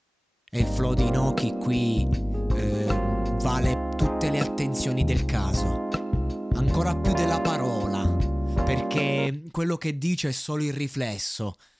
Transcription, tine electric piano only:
0.59 0.92 G3 medium
0.59 0.92 A#3 medium
0.59 0.93 C4 medium
0.63 0.94 D#4 medium
0.97 2.24 G3 medium
0.97 2.25 A#3 medium
0.97 1.06 B3 medium
1.02 2.26 F4 medium
1.07 2.29 C4 medium
2.34 2.50 G#4 medium
2.51 2.71 C5 medium
2.72 3.08 G4 soft
2.86 3.51 F#3 medium
2.86 3.52 A#3 medium
2.86 3.53 C4 medium
2.91 3.53 F4 medium
3.62 3.95 G#3 medium
3.62 3.96 C4 medium
3.62 3.97 D#4 medium
3.67 3.97 F4 medium
4.01 5.27 G#3 medium
4.01 5.28 C4 medium
4.01 5.29 D#4 medium
4.05 5.30 G#4 medium
5.53 6.49 G#3 medium
5.53 6.50 C4 medium
5.53 6.51 D#4 medium
5.57 6.51 F4 medium
6.66 6.99 G3 medium
6.66 7.00 A#3 medium
6.66 7.00 C#4 medium
6.71 7.01 F4 medium
7.04 8.31 G3 medium
7.04 8.32 A#3 medium
7.04 8.33 C#4 medium
7.08 7.14 E4 medium
7.15 8.37 F4 medium
8.56 9.27 G3 medium
8.56 9.27 A#3 medium
8.56 9.27 C#4 medium
8.61 9.27 F4 medium
8.96 9.16 C#5 medium
9.18 9.27 A#4 medium

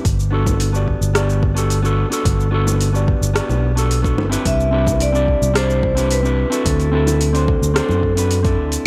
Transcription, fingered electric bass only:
0.05 0.94 G1 medium
1.01 2.03 G1 medium
2.25 3.14 G1 medium
3.21 3.39 G1 medium
3.49 4.18 B1 medium
4.18 4.36 G1 loud
4.46 5.34 C2 medium
5.42 6.44 C2 medium
6.66 7.54 D2 medium
7.62 7.79 D2 loud
7.89 8.58 F#2 medium
8.58 8.76 D2 loud

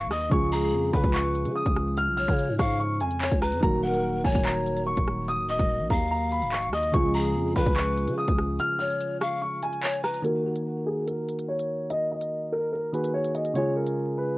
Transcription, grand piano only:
0.11 0.27 D#6 medium
0.32 0.48 C#6 loud
0.52 0.91 A#5 medium
0.94 1.10 B5 medium
1.14 1.53 C#6 medium
1.56 1.95 D#6 medium
1.98 2.13 F6 loud
2.17 2.56 F6 medium
2.59 2.75 C#6 medium
2.80 2.96 C#6 medium
3.01 3.40 G#5 medium
3.42 3.58 A#5 medium
3.63 3.79 A#5 loud
3.83 4.22 F#5 medium
4.24 4.40 G#5 medium
4.45 4.84 A#5 medium
4.86 5.25 C#6 medium
5.28 5.44 D#6 loud
5.50 5.88 D#6 medium
5.90 6.06 A#5 medium
6.11 6.27 A#5 medium
6.32 6.48 B5 medium
6.52 6.68 C#6 medium
6.73 6.89 D#6 medium
6.94 7.10 C#6 loud
7.14 7.53 A#5 medium
7.56 7.72 B5 medium
7.76 8.15 C#6 medium
8.18 8.57 D#6 medium
8.60 8.75 F6 loud
8.79 9.18 F6 medium
9.21 9.37 C#6 medium
9.42 9.58 C#6 medium
9.63 10.02 G#5 medium
10.04 10.20 A#5 medium
10.25 10.41 A#4 medium
10.45 10.84 F#4 medium
10.86 11.02 G#4 medium
11.07 11.46 A#4 medium
11.48 11.87 C#5 medium
11.90 12.06 D#5 loud
12.12 12.50 D#5 medium
12.52 12.68 A#4 medium
12.73 12.89 A#4 medium
12.94 13.10 B4 medium
13.14 13.30 C#5 medium
13.35 13.51 D#5 medium
13.56 13.72 C#5 medium
13.76 14.15 A#4 medium
14.18 14.34 B4 medium

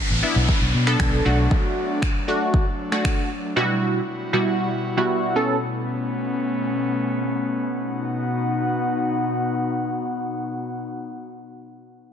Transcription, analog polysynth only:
0.23 0.59 B3 loud
0.23 0.60 D4 medium
0.23 0.60 E4 loud
0.87 1.23 B3 loud
0.87 1.24 D4 medium
0.87 1.24 A4 loud
1.25 2.07 A3 medium
1.25 2.08 D4 medium
1.25 2.08 F#4 loud
2.28 2.65 A3 loud
2.28 2.65 D4 medium
2.28 2.65 F#4 loud
2.92 3.29 A3 loud
2.92 3.29 D4 medium
2.92 3.29 F#4 loud
3.56 4.00 B2 loud
3.56 4.00 G3 medium
3.56 4.00 E4 loud
3.56 4.00 F#4 loud
4.33 4.70 B2 loud
4.33 4.70 G3 medium
4.33 4.70 E4 medium
4.33 4.70 F#4 loud
4.97 5.34 B2 loud
4.97 5.34 G3 medium
4.97 5.34 E4 medium
4.97 5.34 F#4 loud
5.36 5.56 B3 medium
5.36 5.56 C#4 medium
5.36 5.56 A4 loud

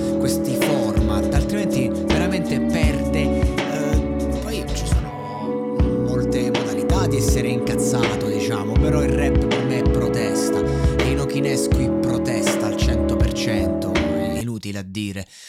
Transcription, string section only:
0.00 2.06 E3 medium
0.00 2.06 G#3 medium
2.09 2.83 D#3 medium
2.09 2.83 A#3 medium
2.09 2.83 G4 medium
2.84 5.77 D3 medium
2.84 5.77 A3 medium
2.84 4.30 F#4 medium
2.84 4.30 C#5 medium
4.32 5.78 B3 medium
5.79 8.73 D3 medium
5.79 8.73 A3 medium
5.79 11.68 B3 medium
8.75 11.69 C#3 medium
8.75 11.69 E4 medium
8.75 11.69 G#4 medium
11.70 13.91 E3 medium
11.70 13.91 G#3 medium
13.93 14.41 D#3 medium
13.93 14.41 A#3 medium
13.93 14.41 G4 medium

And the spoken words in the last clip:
questi format, altrimenti veramente perde. Eh, poi ci sono molte modalità di essere incazzato, diciamo, però il rap per me è protesta e Inokines qui protesta al 100%, è inutile a dire,